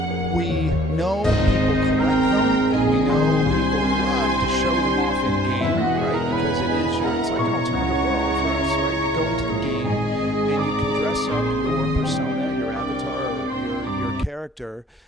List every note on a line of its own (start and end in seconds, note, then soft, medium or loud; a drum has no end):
0.00 0.48 F1 medium
0.00 0.48 F2 medium
0.00 0.51 F#2 medium
0.00 0.45 A#3 medium
0.00 0.51 C#4 soft
0.00 0.33 G#4 soft
0.00 0.45 G#4 medium
0.00 0.45 F#5 medium
0.00 0.47 F#5 medium
0.11 0.48 A#4 soft
0.48 1.02 D#2 medium
0.48 1.22 D#2 soft
0.48 1.02 D#2 medium
0.48 1.02 A#3 medium
0.48 1.02 G4 soft
0.48 1.24 C#5 medium
0.48 1.23 C#5 medium
0.88 1.21 G4 soft
0.88 1.21 A#4 soft
1.23 2.68 G#1 medium
1.23 2.32 G#2 loud
1.23 2.68 G#2 medium
1.23 3.40 G#3 medium
1.23 3.40 C4 medium
1.23 2.01 D#4 medium
1.23 1.96 D#4 loud
1.23 2.75 C5 loud
1.23 1.95 C5 medium
1.23 1.95 D#5 medium
1.23 1.96 D#5 loud
1.23 concert bass drum medium
1.23 crash medium
1.63 2.22 C4 medium
1.99 2.58 D#4 medium
1.99 2.72 A#4 loud
1.99 2.72 G5 loud
1.99 2.72 A#5 loud
1.99 2.72 A#5 medium
1.99 2.68 A#5 loud
2.37 2.94 C5 medium
2.71 3.45 A#1 medium
2.71 3.45 A#2 medium
2.71 3.30 D#4 medium
2.71 3.09 G#4 medium
2.71 3.12 G#4 medium
2.71 3.45 G#4 medium
2.71 3.08 D#5 medium
2.71 3.07 G#5 medium
2.71 3.06 G#5 medium
3.08 3.45 D#3 medium
3.08 5.57 C5 loud
3.08 5.61 C5 medium
3.08 5.60 G#5 loud
3.08 5.60 C6 loud
3.08 5.60 C6 medium
3.08 5.57 C6 loud
3.44 5.57 C2 medium
3.44 5.61 C2 medium
3.44 5.61 C3 medium
3.44 5.60 G3 medium
3.44 5.56 D4 medium
3.44 3.84 G4 medium
3.81 4.39 G3 medium
3.81 4.20 A#4 medium
4.17 4.74 D4 medium
4.17 5.63 C5 medium
4.53 5.10 C5 medium
4.89 5.46 D4 medium
5.26 5.61 G2 medium
5.60 7.73 E1 medium
5.60 7.68 E2 medium
5.60 7.72 E2 medium
5.60 9.80 G#3 medium
5.60 5.78 E4 medium
5.60 9.80 E4 medium
5.60 5.79 E4 medium
5.60 5.78 B4 medium
5.60 6.34 B4 medium
5.60 5.78 E5 medium
5.60 5.77 E5 loud
5.60 5.78 E5 medium
5.77 5.99 F#4 medium
5.77 5.96 F#4 medium
5.77 5.95 D#5 medium
5.77 5.96 F#5 medium
5.77 5.95 F#5 medium
5.95 6.52 G#3 medium
5.95 6.13 G#4 medium
5.95 6.17 G#4 medium
5.95 6.14 E5 medium
5.95 6.13 G#5 medium
6.13 6.31 A#4 medium
6.13 6.34 A#4 medium
6.13 6.31 F#5 medium
6.13 6.31 A#5 medium
6.13 6.30 A#5 medium
6.13 6.31 A#5 medium
6.30 6.87 E4 medium
6.30 7.02 B4 medium
6.30 6.87 B4 medium
6.30 6.67 C#5 medium
6.30 7.01 G#5 medium
6.30 7.02 B5 medium
6.30 6.98 B5 loud
6.68 7.24 G#4 medium
6.68 7.05 D#5 medium
7.02 7.59 E4 medium
7.02 7.37 A#4 medium
7.02 7.39 A#4 medium
7.02 7.48 E5 medium
7.02 7.37 F#5 medium
7.02 7.37 A#5 medium
7.02 7.38 A#5 medium
7.02 7.36 A#5 loud
7.37 7.72 B2 medium
7.37 9.84 C#5 loud
7.37 9.57 C#5 medium
7.37 9.85 A#5 medium
7.37 9.84 C#6 medium
7.37 9.56 C#6 loud
7.37 9.81 C#6 loud
7.73 9.10 C#2 medium
7.73 9.14 C#2 medium
7.73 9.14 C#3 medium
7.73 8.40 F#5 medium
8.08 8.64 G#3 medium
8.44 9.00 E4 medium
8.44 8.80 E5 medium
8.79 9.35 G#4 medium
8.79 9.16 C#5 medium
9.13 9.83 A#1 medium
9.13 9.83 A#2 medium
9.13 9.70 E4 medium
9.13 9.51 A#4 medium
9.49 9.82 G#2 soft
9.49 12.05 G#4 medium
9.83 11.31 G#1 medium
9.83 11.26 G#2 medium
9.83 10.90 G#2 medium
9.83 11.30 G#2 medium
9.83 14.19 C4 medium
9.83 11.87 D#4 medium
9.83 10.59 G#4 medium
9.83 10.57 G#4 medium
9.83 10.57 D#5 medium
9.83 10.56 G#5 medium
9.83 10.54 G#5 medium
9.83 10.57 G#5 medium
10.21 10.80 C4 soft
10.58 11.16 D#4 soft
10.58 11.32 D5 medium
10.58 11.31 D5 medium
10.58 11.31 A#5 medium
10.58 11.30 D6 medium
10.58 11.31 D6 medium
10.58 11.27 D6 medium
10.94 11.52 G#4 soft
11.30 12.03 A#1 medium
11.30 12.03 A#2 medium
11.30 11.88 D#4 soft
11.30 11.68 C5 medium
11.30 11.67 C5 medium
11.30 11.67 G#5 medium
11.30 11.66 C6 medium
11.30 11.64 C6 medium
11.30 11.67 C6 medium
11.66 12.03 D#3 soft
11.66 12.01 D#5 medium
11.66 12.03 D#5 medium
11.66 12.03 C6 medium
11.66 12.02 D#6 medium
11.66 12.00 D#6 medium
11.66 12.03 D#6 medium
12.02 14.18 C2 medium
12.02 14.18 C3 medium
12.02 14.19 D4 medium
12.02 12.77 G4 medium
12.02 12.76 G4 medium
12.02 12.39 C5 medium
12.02 12.76 D5 medium
12.02 12.76 G5 medium
12.02 12.73 G5 medium
12.39 12.99 C4 soft
12.39 12.78 D5 medium
12.76 13.36 D4 soft
12.76 13.52 A#4 medium
12.76 13.49 D5 medium
12.76 13.50 D5 medium
12.76 13.48 G5 medium
12.76 13.49 D6 medium
12.76 13.45 D6 medium
12.76 13.50 D6 medium
13.14 13.72 G4 soft
13.48 14.08 D4 soft
13.48 13.86 C5 medium
13.48 13.97 C5 medium
13.48 13.85 G5 medium
13.48 13.85 C6 medium
13.48 13.83 C6 medium
13.52 13.87 C6 medium
13.84 14.23 G2 soft
13.84 14.19 D5 medium
13.84 14.22 D5 medium
13.84 14.22 A#5 medium
13.84 14.21 D6 medium
13.84 14.20 D6 medium
13.84 14.23 D6 medium
14.20 14.23 E4 medium